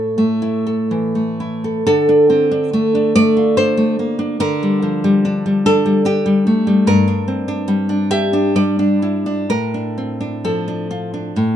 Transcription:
Already playing: A2 A3 E4 A4 C#5
0.18 A3
0.42 E4
0.67 A4
0.91 E3
1.15 A3
1.40 E4
1.64 A4
1.87 D3 A4
2.09 D4
2.30 C4
2.51 D4
2.73 A3
2.95 D4
3.15 A3 D5
3.37 F4
3.57 D4 C5
3.77 A3
3.99 A#3
4.19 D4
4.40 D3 A#4
4.63 G3
4.82 F3
5.04 G3
5.25 D4
5.46 G3
5.66 D4 A4
5.86 G3
6.05 D4 G4
6.26 G3
6.47 A3
6.67 G3
6.87 G2 A#4
7.08 D4
7.28 C4
7.48 D4
7.68 G3
7.89 D4
8.11 G4 E5
8.33 D4
8.56 G3 D5
8.79 D4
9.02 E4
9.26 D4
9.50 A2 A#4
9.74 D4
9.98 C4
10.21 D4
10.44 F3 A4
10.68 D4
10.91 F4
11.14 D4
11.36 A2

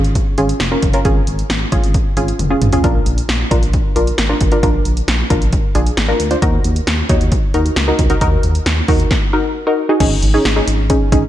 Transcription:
Already playing: G#1 C#4 F4 G#4
0.04 closed hi-hat
0.15 kick, closed hi-hat
0.38 G#1 C#4 F4 G#4, closed hi-hat
0.49 closed hi-hat
0.60 F1, snare, closed hi-hat
0.72 C#4 F4 A#4
0.83 F#1, kick, closed hi-hat
0.93 C#4 F4 A#4, closed hi-hat
1.05 G#1 C#4 F4 G#4, kick, closed hi-hat
1.27 G#1, closed hi-hat
1.39 closed hi-hat
1.50 G#1, snare, closed hi-hat
1.72 G#1 C#4 F4 G#4, kick, closed hi-hat
1.84 closed hi-hat
1.94 kick, closed hi-hat
2.17 G#1 C#4 F4 G#4, closed hi-hat
2.28 closed hi-hat
2.39 F1, closed hi-hat, high tom
2.50 C#4 F4 G#4
2.62 G#1, closed hi-hat, mid tom
2.73 C#4 F4 G#4, closed hi-hat, floor tom
2.84 A#1 D4 F4 A#4, kick, closed hi-hat
3.06 A#1, closed hi-hat
3.18 closed hi-hat
3.29 A#1, snare, closed hi-hat
3.51 A#1 D4 F4 A#4, kick, closed hi-hat
3.63 closed hi-hat
3.73 kick, closed hi-hat
3.96 A#1 D4 F4 A#4, closed hi-hat
4.07 closed hi-hat
4.18 G#1, snare, closed hi-hat
4.29 D4 F4 A#4
4.41 G#1, kick, closed hi-hat
4.52 D4 F4 A#4, closed hi-hat
4.63 A#1 D4 F4 A#4, kick, closed hi-hat
4.85 A#1, closed hi-hat
4.97 closed hi-hat
5.08 A#1, snare, closed hi-hat
5.30 A#1 D4 F4 A#4, kick, closed hi-hat
5.42 closed hi-hat
5.53 kick, closed hi-hat
5.75 A#1 D4 F4 G#4, closed hi-hat
5.87 closed hi-hat
5.97 G#1, snare, closed hi-hat
6.08 D4 F4 A#4
6.20 D2, closed hi-hat
6.31 D4 F4 C5, closed hi-hat
6.42 D#2 D#4 F#4 A#4, kick, closed hi-hat
6.64 D#2, closed hi-hat
6.76 closed hi-hat
6.87 D#2, snare, closed hi-hat
7.09 D#2 D#4 F#4 C#5, kick, closed hi-hat
7.21 closed hi-hat
7.32 kick, closed hi-hat
7.54 D#2 D#4 F#4 A#4, closed hi-hat
7.66 closed hi-hat
7.76 C#2, snare, closed hi-hat
7.88 D#4 F#4 A#4
7.99 C#2, kick, closed hi-hat
8.10 D#4 F#4 A#4, closed hi-hat
8.21 D#2 D#4 F#4 A#4, kick, closed hi-hat
8.43 D#2, closed hi-hat
8.55 closed hi-hat
8.66 D#2, snare, closed hi-hat
8.88 D#2 D#4 F#4 A#4, kick, open hi-hat
9.00 closed hi-hat
9.11 kick, snare
9.33 D#4 F#4 A#4
9.67 D#4 F#4 A#4
9.89 D#4 F#4 G#4
10.00 G#1 C#4 D#4 G#4, kick, closed hi-hat, crash
10.22 G#1, closed hi-hat
10.34 C#4 D#4 G#4
10.45 G#1, snare, closed hi-hat
10.56 C#4 D#4 G#4
10.68 G#1, closed hi-hat
10.90 C#4 D#4 G#4, kick, closed hi-hat
11.12 G#1 C#4 D#4 G#4, kick, closed hi-hat

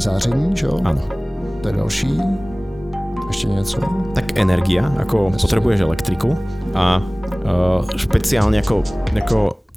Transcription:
Already playing: F1 D#3 G#3 F4 G4 A#4 D#5 F5
0.23 low woodblock
0.27 D#3 G#3
0.32 G4, low woodblock
0.88 low woodblock
1.08 D#3 G#3 G4, low woodblock
1.37 F3 G3 A#4 G5
1.41 G1 A#3
1.45 G4
2.02 F3
2.07 A#3 G4
2.19 F5
2.93 G5
3.12 F3
3.16 A#3 C6
3.20 G4
3.73 low woodblock
3.78 F3 A#3
3.82 G4 A#5, low woodblock
4.39 C6, low woodblock
4.61 low woodblock
4.87 F3 A#3
4.95 G4
5.53 F3
5.57 A#3 G4
6.62 F3 A#3
6.70 G4
7.23 low woodblock
7.27 F3
7.32 A#3 G4, low woodblock
7.89 low woodblock
8.09 F3 A#3 G4, low woodblock
8.37 D#3 G#3 F4 D#5 G5, shaker
8.41 F1 G4, kick, impact
8.63 shaker
8.85 shaker
9.03 D#3, snare
9.07 G#3 G4, kick
9.21 F5
9.29 shaker

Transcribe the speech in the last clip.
záření, že jo? Ano. To je další. Ještě něco? Tak energia, ako Vesmír. potrebuješ elektriku a uh, špeciálne ako, ako